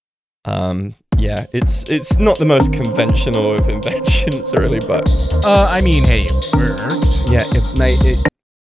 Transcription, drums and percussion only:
1.12 kick
1.37 open hi-hat
1.62 kick
1.86 open hi-hat
2.11 kick
2.35 open hi-hat
2.60 kick
2.85 open hi-hat
3.09 kick
3.34 open hi-hat
3.58 kick
3.83 open hi-hat
4.07 kick
4.32 open hi-hat
4.57 kick
4.81 open hi-hat
5.06 kick, tambourine
5.19 tambourine
5.30 open hi-hat
5.42 tambourine
5.55 kick, tambourine
5.67 tambourine
5.79 open hi-hat
5.92 tambourine
6.04 kick, tambourine
6.17 tambourine
6.29 open hi-hat
6.42 tambourine
6.53 kick, tambourine
6.65 tambourine
6.78 open hi-hat
6.90 tambourine
7.02 kick, tambourine
7.15 tambourine
7.27 open hi-hat
7.39 tambourine
7.51 kick, tambourine
7.64 tambourine
7.76 open hi-hat
7.89 tambourine
8.01 kick, tambourine
8.13 tambourine
8.25 open hi-hat

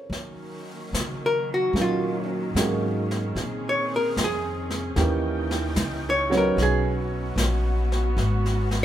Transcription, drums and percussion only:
0.13 brush sweep, snare
0.94 snare, hi-hat pedal
1.76 brush sweep, snare
2.56 snare, hi-hat pedal
3.11 snare
3.36 brush sweep, snare
4.17 snare, hi-hat pedal
4.70 snare
4.96 brush sweep, snare
5.51 snare
5.76 snare, hi-hat pedal
6.32 snare
6.58 brush sweep, snare
7.38 snare, hi-hat pedal
7.92 snare
8.18 brush sweep, snare
8.46 snare
8.71 snare

